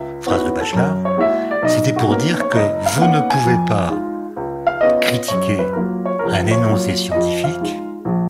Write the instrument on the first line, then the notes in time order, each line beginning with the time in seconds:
grand piano
Already playing: C#2
0.26 B3 C#4 D#4 E4 F#4
0.30 B4
0.61 A4
0.73 F#2 A#4
1.05 C#5
1.17 G#3 A#3 E4 F#4 E5
1.51 D5
1.62 B1 D#5
1.96 F#4
2.08 A#3 B3 C#4 D#4 A#4
2.40 C#5
2.52 F#1
2.56 D#5
2.86 F5
2.98 A#3 B3 C#4 D#4
3.02 F#5
3.30 G#5
3.44 F2
3.89 G#3 D#4 F4
4.36 C#2
4.67 F5
4.81 B3 C#4 F4 D#5
5.28 F#2 C#5
5.59 B4
5.73 F#3 A#3 F4 A#4
6.05 C#5
6.19 A#4
6.23 C#2 F3
6.51 C#5
6.69 F#3 A#3 F4
7.11 F2 F3 D#5
7.44 F5
7.61 G#3 D#4 F4
8.05 A#1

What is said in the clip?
phrase de Bachelard, c'était pour dire que vous ne pouvez pas critiquer un énoncé scientifique